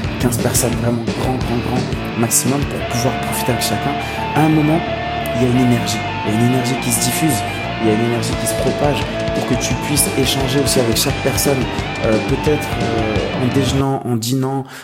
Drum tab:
CC |x---x---x---x---|x---x-----------|----------------|----------------|
RD |----------------|----------------|----------------|----------------|
SD |----o-------o---|----o-------o---|----------------|----------------|
T1 |----------------|----------------|----------------|----------------|
T2 |----------------|----------------|----------------|----------------|
FT |----------------|----------------|----------------|----------------|
BD |o-o---o-o-----o-|o-----o-------o-|----------------|----------------|

CC |----------------|----------------|x---------------|----------------|
RD |----------------|----------------|--x-x-x-x-x-x-x-|x-x-x-x-x-x-x-x-|
SD |----------------|----------------|----o-------o---|----o-------o---|
T1 |----------------|----------------|----------------|----------------|
T2 |----------------|----------------|----------------|----------------|
FT |----------------|----------------|----------------|----------------|
BD |----------------|----------------|o--o--o-o--o--o-|o--o--o-o--o--o-|

CC |x---------------|----------------|
RD |--x-x-x-x-x-x-x-|x-x-x-x---------|
SD |----o-------o---|----o---o-------|
T1 |----------------|----------o-----|
T2 |----------------|------------o---|
FT |----------------|--------------o-|
BD |o--o--o-o--o--o-|o--o--o-o-------|